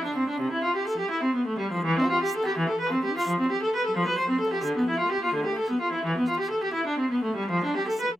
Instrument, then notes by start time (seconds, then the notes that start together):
viola
0.04 D4
0.17 C4
0.29 D4
0.40 C3
0.52 E4
0.63 F4
0.76 G4
0.87 A4
0.99 G4
1.11 E4
1.23 C4
1.35 B3
1.47 A3
1.59 G3
1.72 F3
1.85 E3
1.98 C4
2.10 F4
2.23 G4
2.36 A4
2.47 G4
2.57 E3
2.69 A4
2.80 B4
2.92 C4
3.04 G4
3.17 F4
3.27 F3
3.40 C4
3.51 G4
3.62 A4
3.75 B4
3.86 A4
3.97 F3
4.07 B4
4.18 C5
4.29 C4
4.40 A4
4.53 G4
4.64 D3
4.77 B3
4.89 E4
4.99 F4
5.12 G4
5.24 F4
5.34 D3
5.46 G4
5.58 A4
5.70 B3
5.81 F4
5.92 E4
6.05 E3
6.17 B3
6.29 F4
6.40 G4
6.50 A4
6.63 G4
6.74 E4
6.87 D4
6.99 C4
7.11 B3
7.24 A3
7.36 G3
7.50 F3
7.64 D4
7.76 G4
7.88 A4
8.01 B4